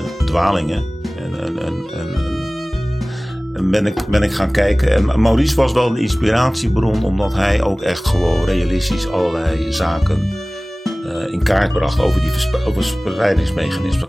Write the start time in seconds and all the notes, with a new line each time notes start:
Already playing: F#4 C5
0.06 snare
0.20 E2 E4 B4, kick, closed hi-hat
0.48 closed hi-hat
0.76 E2 F#4, kick, closed hi-hat
1.03 A#4, snare, closed hi-hat
1.32 E4, snare, closed hi-hat
1.57 B4, closed hi-hat
1.86 F#4 C#5, closed hi-hat
2.13 E3 E4 D#5, kick, closed hi-hat
2.45 closed hi-hat
2.73 B1 F#4, kick, closed hi-hat
3.01 snare, closed hi-hat
3.29 E4, closed hi-hat
3.57 closed hi-hat
3.85 F#4, closed hi-hat
4.13 C2 E4, kick, closed hi-hat
4.42 snare, closed hi-hat
4.69 C2 F#4, kick, closed hi-hat
4.97 snare, closed hi-hat
5.26 E4, snare, closed hi-hat
5.54 closed hi-hat
5.81 F#4, closed hi-hat
6.10 E2 E4, kick, closed hi-hat
6.38 closed hi-hat
6.66 B1 F#4, kick, closed hi-hat
6.94 snare, closed hi-hat
7.22 E4, closed hi-hat
7.50 kick, closed hi-hat
7.79 F#4, closed hi-hat
8.05 G1 D5, kick, crash
8.34 F#4, closed hi-hat
8.60 C#5, closed hi-hat
8.89 E4 B4, snare, closed hi-hat
9.19 E4 A4, closed hi-hat
9.46 D2 C#5, kick, closed hi-hat
9.74 D4, closed hi-hat
10.01 G2 D5, kick, closed hi-hat
10.30 F#4, closed hi-hat
10.58 closed hi-hat
10.86 E4, snare, closed hi-hat
11.14 E4, closed hi-hat
11.42 A#1, kick, closed hi-hat
11.69 D4, closed hi-hat
11.97 B1 D#5, kick, closed hi-hat
12.25 F#4, closed hi-hat
12.53 C#5, snare, closed hi-hat
12.79 D#4 B4, snare, closed hi-hat
13.08 D#4 C#5, closed hi-hat
13.36 F#2 B4, kick, closed hi-hat
13.64 C#4, closed hi-hat
13.91 B2 D#5, kick, closed hi-hat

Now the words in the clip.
dwalingen. En, en, en, en, en, en ben, ik, ben ik gaan kijken. En Maurice was wel een inspiratiebron, omdat hij ook echt gewoon realistisch allerlei zaken eh, in kaart bracht over die verspe- over het verspreidingsmechanisme.